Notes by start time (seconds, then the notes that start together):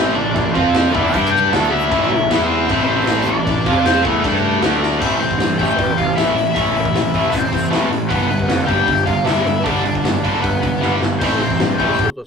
Already playing: A1 A2 E3 A3 C4 C5
0.14 A1 A2 E3 D4 D5
0.33 A1 A2 E3 D4 D5, kick, crash
0.51 F3 C4 C5
0.55 F2 C4 F4, kick
0.74 snare, crash
0.92 E2 E3 B3 D4 E4 D5, kick
1.11 G2 G3 D4 E4 G4 E5, kick, crash
1.30 G4 G5
1.50 D2 D3 A3 D4 A4 A5, snare, crash
1.70 E4 E5
1.91 A1 A2 E3 A3, kick, crash
2.09 A1 A2 E3 E4 E5
2.30 E2 E3 B3 E4, snare, crash
2.46 C4 C5
2.70 A1 A2 E3 A3, kick, crash
2.88 C4 C5
3.07 snare, crash
3.24 A1 D4 D5
3.29 A2 E3
3.47 A1 A2 E3, kick, crash
3.66 F2 F3 C4 F4, kick
3.73 D4 D5
3.85 C4 C5, snare, crash
4.03 E2 E3 A3 B3 E4 A4, kick
4.24 G2 G3 D4 G4, kick, crash
4.61 D2 D3 A3 D4, snare, crash
4.83 snare
4.99 A1 A2 E3 A3 C4 C5, kick, crash
5.19 A1 A2 E3 C4 C5, open hi-hat
5.31 kick
5.38 G2 A2 E3, snare, open hi-hat
5.58 A1 A2 E3 A3 G4 G5, kick, open hi-hat
5.79 A1 A2 E3, kick, open hi-hat
5.97 A1 A2 E3 F4 F5, kick, open hi-hat
6.15 A1 A2 E3 A3 E4 E5, snare, open hi-hat
6.34 A1 A2 E3, open hi-hat
6.53 A1 A2 E3 A3 E4 E5, kick, open hi-hat
6.73 A1 A2 E3, open hi-hat
6.85 kick
6.92 A1 A2 E3, snare, open hi-hat
7.14 A1 A2 E3 A3, kick, open hi-hat
7.32 A1 A2 E3 C4 C5, kick, open hi-hat
7.52 A1 A2 E3, kick, open hi-hat
7.71 A1 A2 E3 A3 B4, snare, open hi-hat
7.90 A1 A2 E3, open hi-hat
8.09 G1 G2 D3 G3 B3 B4, kick, open hi-hat
8.28 G1 G2 D3 B3 B4, open hi-hat
8.39 kick
8.48 F2 G2 D3, snare, open hi-hat
8.66 G1 G2 D3 G3 G4 G5, kick, open hi-hat
8.87 G1 G2 D3, kick, open hi-hat
9.06 G1 G2 D3 F4 F5, kick, open hi-hat
9.25 G1 G2 D3 G3 E4 E5, snare, open hi-hat
9.45 G1 G2 D3, open hi-hat
9.63 G1 G2 D3 G3 D4 D5, kick, open hi-hat
9.84 G1 G2 D3, open hi-hat
9.95 kick
10.04 G1 G2 D3, snare, open hi-hat
10.24 G1 G2 D3 G3, kick, open hi-hat
10.34 A4
10.42 G1 G2 D3 B3 B4, kick, open hi-hat
10.62 G1 G2 D3, kick, open hi-hat
10.80 G1 G2 D3 G3, snare
11.01 G1 G2 D3, snare
11.20 A1 A2 E3 A3 C4 C5, kick, open hi-hat, crash
11.40 A1 A2 E3 C4 C5, open hi-hat
11.50 kick
11.59 G2 A2 E3, snare, open hi-hat
11.78 A1 A2 E3 A3 G4 G5, kick, open hi-hat
11.98 A1 A2 E3, kick, open hi-hat